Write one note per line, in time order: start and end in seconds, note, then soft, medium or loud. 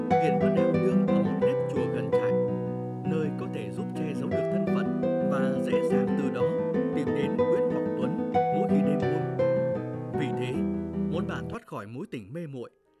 0.00 0.11 B3 medium
0.10 1.38 E3 loud
0.10 0.40 B4 loud
0.10 0.40 F#5 loud
0.26 0.40 G3 medium
0.40 0.90 G3 medium
0.40 0.55 B3 medium
0.40 0.57 G4 medium
0.40 0.57 E5 loud
0.56 1.06 B3 medium
0.56 0.73 E4 medium
0.56 0.74 C5 loud
0.74 1.06 F#4 medium
0.74 1.06 D5 loud
0.91 1.06 G3 medium
1.07 1.39 G3 medium
1.07 1.23 B3 medium
1.07 1.24 E4 medium
1.07 1.25 C5 loud
1.24 1.42 B3 medium
1.24 1.42 C4 medium
1.24 1.41 A4 medium
1.41 2.10 C3 medium
1.41 1.75 D4 medium
1.41 1.75 B4 medium
1.59 1.75 E3 medium
1.76 2.08 E3 medium
1.76 1.92 C4 medium
1.76 2.11 A4 medium
1.93 2.12 C4 medium
2.12 4.27 B2 medium
2.12 2.46 D#4 medium
2.12 3.92 B4 medium
2.29 2.47 F#3 soft
2.48 3.03 F#3 medium
2.48 3.21 D#4 medium
2.66 3.40 B3 medium
3.05 3.21 F#3 medium
3.22 3.76 F#3 soft
3.22 3.94 D#4 medium
3.41 4.14 B3 soft
3.77 3.94 F#3 medium
3.95 4.28 F#3 soft
3.95 4.28 D#4 soft
4.15 4.32 B3 soft
4.31 6.35 E3 medium
4.31 4.65 G4 medium
4.31 4.66 E5 medium
4.50 4.66 G3 medium
4.67 5.19 G3 medium
4.67 4.84 B3 medium
4.67 5.01 F#4 medium
4.67 5.01 D5 medium
4.85 5.37 B3 medium
5.03 5.69 E4 medium
5.03 5.69 C5 medium
5.20 5.37 G3 medium
5.38 5.88 G3 medium
5.38 5.54 B3 medium
5.55 5.89 B3 medium
5.72 5.89 E4 medium
5.72 5.89 B4 medium
5.90 6.06 G3 medium
5.90 6.06 B3 medium
5.90 6.07 G4 medium
6.07 6.37 G3 medium
6.07 6.22 B3 medium
6.07 6.39 C4 medium
6.07 6.39 A4 medium
6.23 6.40 B3 medium
6.40 8.32 E3 medium
6.40 6.72 D#4 medium
6.40 6.72 B4 medium
6.58 6.73 A3 medium
6.74 7.21 A3 medium
6.74 6.91 B3 medium
6.74 7.05 C4 medium
6.74 7.06 A4 loud
6.93 7.38 B3 medium
7.07 7.37 D#4 medium
7.07 7.38 A4 medium
7.22 7.37 A3 medium
7.38 7.84 A3 medium
7.38 7.54 B3 medium
7.38 7.69 D#4 medium
7.38 7.69 B4 medium
7.55 8.01 B3 medium
7.70 8.32 D#4 medium
7.70 8.33 A4 medium
7.85 8.00 A3 medium
8.02 8.32 A3 medium
8.02 8.17 B3 medium
8.18 8.35 B3 medium
8.34 9.01 E3 medium
8.34 8.67 B4 medium
8.34 8.67 F#5 loud
8.52 8.68 G3 medium
8.69 9.00 G3 medium
8.69 8.83 B3 medium
8.69 9.02 G4 medium
8.69 9.02 E5 medium
8.84 9.02 B3 medium
9.02 9.72 C3 medium
9.02 9.36 F#4 medium
9.02 9.37 D5 medium
9.21 9.37 E3 medium
9.38 9.71 E3 soft
9.38 9.55 A3 medium
9.38 9.73 E4 medium
9.38 9.74 C5 medium
9.56 9.75 A3 soft
9.75 10.50 B2 medium
9.75 10.11 D#4 medium
9.75 10.12 A4 medium
9.93 10.12 D#3 soft
10.13 10.49 D#3 soft
10.13 10.31 A3 medium
10.13 10.51 F#4 medium
10.32 10.53 A3 soft
10.54 11.54 E2 medium
10.54 10.93 G3 soft
10.54 11.54 E4 medium
10.74 10.92 E3 soft
10.93 11.50 E3 soft
10.93 11.54 G3 soft
11.13 11.54 B2 soft